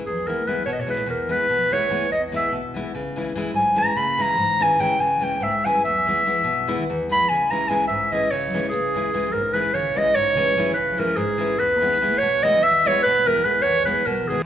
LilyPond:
<<
  \new Staff \with { instrumentName = "Clarinet" } { \time 7/8 \key cis \minor \tempo 4 = 146 gis'8 ais'8 b'8 cis''32 dis''32 cis''16 b'8 ais'8 b'8~ | b'8 cis''4 dis''8 e''8 r4 | r4. gis''8 ais''8 b''8 ais''8~ | ais''8 gis''8 g''8 gis''8 g''8 e''8 gis''8 |
e''2~ e''8 r8 b''8 | gis''8 ais''8 gis''8 e''8 dis''8 cis''4 | gis'4. ais'8 b'8 cis''8 dis''8 | cis''4. b'8 ais'8 gis'4 |
b'4. cis''8 dis''8 e''8 cis''8 | b'8 ais'8 b'8 cis''8 b'8 ais'8 gis'8 | }
  \new Staff \with { instrumentName = "Nylon-string guitar" } { \clef bass \time 7/8 \key cis \minor << { r8 <e gis b e'>8 <e gis b e'>8 r8 <e gis b e'>8 r8 <e gis b e'>8 | r8 <e gis b e'>8 <e gis b e'>8 r8 <e gis b e'>8 r8 <e gis b e'>8 | r8 <e gis cis' e'>8 <e gis cis' e'>8 r8 <e gis cis' e'>8 r8 <e gis cis' e'>8 | r8 <e gis cis' e'>8 <e gis cis' e'>8 r8 <e gis cis' e'>8 r8 <e gis cis' e'>8 |
r8 <e gis b e'>8 <e gis b e'>8 r8 <e gis b e'>8 r8 <e gis b e'>8 | r8 <e gis cis' e'>8 <e gis cis' e'>8 r8 <e gis cis' e'>8 r8 <e gis cis' e'>8 | r8 <e gis cis' e'>8 <e gis cis' e'>8 r8 <e gis cis' e'>8 r8 <e gis cis' e'>8 | r8 <e gis cis' e'>8 <e gis cis' e'>8 r8 <e gis cis' e'>8 r8 <e gis cis' e'>8 |
r8 <e gis b e'>8 <e gis b e'>8 r8 <e gis b e'>8 r8 <e gis b e'>8 | r8 <e gis b e'>8 <e gis b e'>8 r8 <e gis b e'>8 r8 <e gis b e'>8 | } \\ { e,4 r8 b,4 e,4 | b,4 r8 e,4 b,4 | cis4 r8 gis,4 cis4 | gis,4 r8 cis4 gis,4 |
e,4 r8 b,4 e,4 | cis4 r8 gis,4 cis4 | cis4 r8 gis,4 cis4 | gis,4 r8 cis4 gis,4 |
e,4 r8 b,4 e,4 | b,4 r8 e,4 b,4 | } >> }
>>